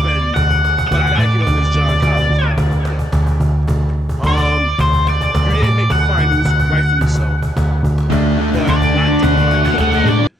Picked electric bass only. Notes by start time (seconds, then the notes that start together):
Already playing: D2
0.36 D2
0.91 D2
1.18 A2
1.47 D2
1.74 D2
2.02 D2
2.29 D2
2.57 D2
3.13 D2
3.40 D2
3.68 D2
4.23 D2
4.78 D2
5.35 D2
5.62 A2
5.90 D2
6.18 D2
6.45 D2
6.73 D2
7.01 D2
7.56 D2
7.83 D2
8.12 D2
8.67 D2
9.23 D2
9.78 D2
10.05 A2